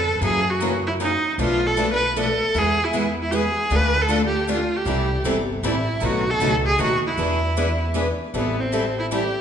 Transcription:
Already playing: F2 A4
0.21 F#2 C#3 E3 F#3 A#3 C#4 E4 F#4 G#4 A#4
0.50 F#4
0.60 C#3 E3 F#3 A#3 C#4 E4 F#4 A#4
0.87 E4
1.00 C#3 E3 F#3 A#3 C#4 D#4 E4 F#4 A#4
1.38 B1 B2 F3 A3 D4 F4 A4 B4
1.67 A4
1.77 B2 F3 A3 D4 A4 B4
1.93 B4
2.16 B2 F3 A3 D4 A4 B4
2.54 E2 E3 G#3 B3 E4 G#4
2.84 E4
2.94 E3 G#3 B3 E4 G#4
3.22 E4
3.31 E3 G#3 B3 E4 G4 G#4
3.36 G#4
3.70 D2 D3 A3 D4 F4 A4
3.75 B4
4.02 A4
4.08 D3 A3 D4 F4 A4
4.27 G4
4.48 D3 A3 D4 F4 A4
4.52 F4
4.76 G4
4.85 C2 C3 E3 G3 C4 E4 A4
5.24 G1 C3 E3 G3 C4 E4 A4
5.63 A1 C3 E3 G3 C4 E4 A4
6.00 B1 B2 D#3 F#3 A3 B3 D#4 F#4 A4
6.05 F#4
6.30 A4
6.40 C#2 B2 D#3 F#3 A3 B3 D#4 F#4 A4
6.66 G#4
6.78 D#2 B2 D#3 F#3 A3 B3 D#4 F#4 A4
7.07 E4
7.17 E2 E3 B3 D4 G#4 B4
7.57 E3 B3 D4 G#4 B4
7.94 E3 B3 D4 G#4 B4
8.34 A1 E3 G3 B3 C4 E4 A4
8.60 C4
8.73 E3 G3 C4 E4 A4
8.99 E4
9.11 E3 G3 C4 E4 G4 A4

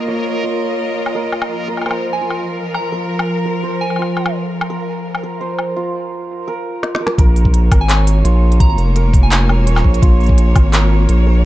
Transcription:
Already playing: A#3 F4 A#4 D#5
0.08 C#5
0.44 F4
1.06 low woodblock
1.15 A#4
1.32 low woodblock
1.42 low woodblock
1.50 F3
1.58 A#4
1.68 A#4
1.77 low woodblock
1.82 low woodblock
1.86 C5, low woodblock
1.91 low woodblock
2.13 G#5
2.21 F4
2.31 low woodblock
2.74 A#5, low woodblock
2.92 A#4
3.19 low woodblock
3.46 A#4
3.63 C5
3.81 G#5
3.90 low woodblock
3.96 F4, low woodblock
4.02 low woodblock
4.17 low woodblock
4.26 low woodblock
4.61 low woodblock
4.70 A#4
5.15 low woodblock
5.23 A#4
5.41 C5
5.59 low woodblock
5.76 F4
6.48 A#4
6.83 snare
6.95 snare
7.01 A#4
7.07 snare
7.18 A#1 A#3 A#4, kick, closed hi-hat
7.35 C#5, open hi-hat
7.45 kick
7.54 closed hi-hat
7.71 G#1 A#4, kick, open hi-hat, low woodblock
7.81 G#5
7.89 C#5, clap, closed hi-hat
8.07 open hi-hat
8.25 A#1 F4, closed hi-hat
8.52 closed hi-hat
8.60 A#5, kick, closed hi-hat
8.70 A#5
8.78 F1, open hi-hat
8.96 A#4, closed hi-hat
9.13 kick, open hi-hat
9.23 G#5
9.32 clap, closed hi-hat
9.49 E1 A#4, low woodblock
9.67 C#5, closed hi-hat
9.76 clap, low woodblock
9.84 A#1, kick
9.94 closed hi-hat
10.02 A#1 F4, kick, closed hi-hat
10.20 open hi-hat
10.23 open hi-hat
10.26 kick, open hi-hat
10.38 closed hi-hat
10.56 G#1, kick, open hi-hat, low woodblock
10.73 A#4, clap, closed hi-hat
11.09 A#1, closed hi-hat
11.27 A#4

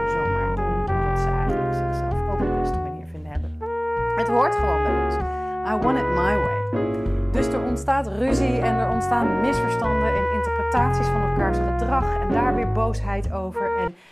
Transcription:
Already playing: F#1 G#3 A#3 C#4 F4 A#4
0.25 F#1
0.57 G#4
0.87 F1 G4
1.46 G#3 C4 D#4 F4 G4
2.11 E1 G#4
2.40 G#3 B3 D4 F#4
2.73 E2
3.35 D#2
3.61 A4
3.67 A#4
3.97 A#1
4.29 G#4
4.58 C#2
4.87 A#3 C#4 F4 F#4
5.20 D2 F#4
5.80 C#2 B3 D#4 E4 G#4 B4
6.44 G#1
6.73 A#2 C#4 D#4 G#4
6.81 E4
7.06 F#1
7.34 A#1 A#3 C#4 E4 G#4
7.68 C#2
8.27 B1 A#3 C#4 D#4 F4
8.37 F#4
8.62 F#4
8.91 F#1
9.20 A#3 C#4 D4 F#4 A#4
9.29 D#4
9.53 A#1
9.84 C#2 B4
10.15 D#2
10.46 A#4
10.77 F1 G#4
11.37 B1 G#3 B3 D#4 F4
12.00 E1 G#4
12.29 F#1 G#3 C#4 D4 F#4
12.62 G#1
13.24 D#2
13.56 A#4

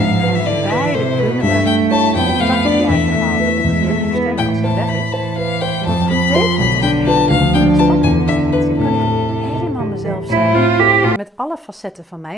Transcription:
Already playing: G#2 F5
0.00 F3
0.22 B4
0.35 E3 E5
0.46 D3 E4 D5
0.70 E3 B4 E5
0.94 C3 A4 C5
1.19 B2 B4
1.42 G2 A3 E5
1.66 A3 G5
1.91 E4 C#5 A5
2.15 F2 B3 G5
2.39 A3 F5
2.65 D4 D5
2.90 E2 A3 E5
3.14 A3
3.39 E4 B4
3.64 E2 G#3
3.89 G#3 A3
4.13 B3 E4 B4
4.38 A2 E3 G5
4.64 C5 A5
4.89 E4 B5
5.12 E3 C5 A5
5.37 B4 F5
5.61 C5 G5
5.85 F2 F3 A5
6.10 C4 B5
6.34 F4 C5 C6
6.58 B1 D3 B5
6.82 D4 G5
7.06 F4 B4 A5
7.30 D2 F3 F5
7.54 D4 G5
7.79 F4 B4 A5
8.03 E2 D3 G#5
8.28 D4 E5
8.52 E4 B4
8.78 A2 C3 A4
9.03 A4
9.29 E4
9.53 C3 A4
9.79 D3 G4
10.05 E3 A4
10.29 A2 E4 C5
10.54 C4 F4
10.79 E4 G4 A4
11.04 A2 F4 A4

